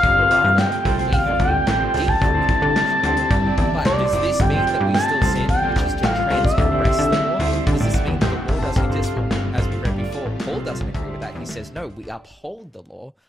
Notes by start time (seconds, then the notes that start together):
Already playing: G3 F5
0.03 G1 C3 A3 C4 F4 G4 A4 D5, kick, closed hi-hat
0.17 F4 A4 C5
0.30 F4 A4 C5, closed hi-hat
0.44 G2
0.58 G5, muted clean electric guitar stroke, snare, clap, closed hi-hat
0.71 muted clean electric guitar stroke, closed hi-hat
0.85 C2 F4 A4 C5, kick, closed hi-hat
0.99 F4 A4 C5, closed hi-hat
1.12 E2 F5, muted clean electric guitar stroke, kick, closed hi-hat
1.26 F4 A4 D5
1.40 D2 C4 F4 G4 A4 D5 G5, kick, closed hi-hat
1.53 muted clean electric guitar stroke
1.67 A1, snare, clap, closed hi-hat
1.81 F4 A4 C5
1.94 C#2 F4 A4 C5, open hi-hat
2.08 A5, muted clean electric guitar stroke, kick
2.21 D2 C4 D4 E4 G4 A4 D5, muted clean electric guitar stroke, kick, closed hi-hat
2.35 E4 G4 C5
2.48 E4 G4 C5, kick, closed hi-hat
2.62 D3, muted clean electric guitar stroke
2.76 muted clean electric guitar stroke, snare, clap, closed hi-hat
2.89 muted clean electric guitar stroke
3.03 D2 E4 G4 C5, closed hi-hat
3.17 E4 G4 C5, closed hi-hat
3.31 G2, muted clean electric guitar stroke, kick, closed hi-hat
3.44 E4 G4 D5
3.57 E2 E4 G4 D5, kick, closed hi-hat
3.71 muted clean electric guitar stroke
3.85 C2 D5, snare, clap, closed hi-hat
3.99 E4 G4 C5
4.12 F#1 E4 G4 C5, open hi-hat
4.26 muted clean electric guitar stroke
4.39 G1 G3 A3 C4 F4 G4 A4 D5 G5, kick, closed hi-hat
4.54 F4 A4 C5
4.67 F4 A4 C5, closed hi-hat
4.80 G2, muted clean electric guitar stroke
4.94 A5, muted clean electric guitar stroke, snare, clap, closed hi-hat
5.08 muted clean electric guitar stroke, closed hi-hat
5.22 C2 F4 A4 C5, kick, closed hi-hat
5.35 F4 A4 C5, closed hi-hat
5.49 E2 G5, muted clean electric guitar stroke, kick, closed hi-hat
5.63 F4 A4 D5
5.76 D2 F4 A4 D5, kick, closed hi-hat
5.90 muted clean electric guitar stroke
6.03 A1 F5, muted clean electric guitar stroke, snare, clap, closed hi-hat
6.17 F4 A4 C5
6.30 C#2 C4 F4 G4 A4 C5 D5, open hi-hat
6.44 E5, muted clean electric guitar stroke, kick
6.57 D2 D3 C4 E4 G4 A4 D5, muted clean electric guitar stroke, kick, closed hi-hat
6.72 E4 G4 C5
6.85 E4 G4 C5, kick, closed hi-hat
6.99 D3, muted clean electric guitar stroke
7.12 muted clean electric guitar stroke, snare, clap, closed hi-hat
7.26 muted clean electric guitar stroke
7.39 D2 E4 G4 C5, open hi-hat
7.53 E4 G4 C5, closed hi-hat
7.67 D3, muted clean electric guitar stroke, kick, closed hi-hat
7.80 A2 E4 G4 D5
7.93 E4 G4 D5 F#5, kick, closed hi-hat
8.07 E2, muted clean electric guitar stroke
8.21 A1 E4 G4 C5 G5, snare, clap, closed hi-hat
8.35 F#5, muted clean electric guitar stroke
8.48 F1 E5, muted clean electric guitar stroke, kick, open hi-hat
8.59 F#1 C5 A5
8.63 E4 G4 C5
8.76 G1 C3 G3 A3 C4 F4 G4 A4 F5, kick, closed hi-hat
8.89 F4 A4 C5
9.03 F4 A4 C5, closed hi-hat
9.17 A1, muted clean electric guitar stroke
9.30 G1, muted clean electric guitar stroke, snare, clap, closed hi-hat
9.44 muted clean electric guitar stroke
9.58 G1 F4 A4 C5, kick, closed hi-hat
9.71 F4 A4 C5, closed hi-hat
9.85 G2, muted clean electric guitar stroke, kick, closed hi-hat
9.99 F4 A4 D5
10.12 F4 A4 D5, closed hi-hat
10.26 A1
10.40 muted clean electric guitar stroke, snare, clap, closed hi-hat
10.53 C2 F4 A4 C5
10.67 C2 F4 A4 C5, closed hi-hat
10.81 C#2, muted clean electric guitar stroke, kick
10.94 D2 D3 C4 D4 E4 F#4 C5 E5, kick, closed hi-hat
11.01 G4
11.08 E4 G4 C5
11.21 E4 G4 C5, closed hi-hat
11.35 E2, muted clean electric guitar stroke
11.49 D2, muted clean electric guitar stroke, snare, clap, closed hi-hat
11.62 muted clean electric guitar stroke
11.76 D2 E4 G4 C5, kick, closed hi-hat
11.89 E4 G4 C5, closed hi-hat
12.03 D3, muted clean electric guitar stroke, kick, closed hi-hat
12.17 E4 G4 D5
12.30 E4 G4 D5, kick, closed hi-hat
12.44 D2, muted clean electric guitar stroke
12.58 muted clean electric guitar stroke, snare, clap, closed hi-hat
12.71 E2 E4 G4 C5
12.85 C2 D4 E4 G4 C5 E5, closed hi-hat
12.99 C#2, muted clean electric guitar stroke